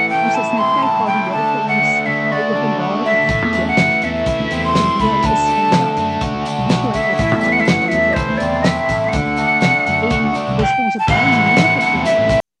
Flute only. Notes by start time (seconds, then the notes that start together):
0.09 G5
0.34 A5
0.58 C6
0.83 A5
1.07 G5
1.31 A5
1.69 F#5
2.06 E5
2.32 D5
3.06 E5
3.68 F#5
4.04 E5
4.64 C6
5.01 B5
5.26 A5
6.94 E5
7.52 F#5
7.60 E5
7.68 F#5
7.88 E5
8.13 C5
8.38 D5
8.61 E5
9.09 F#5
10.62 G5
10.99 A5
11.10 F#5
12.06 E5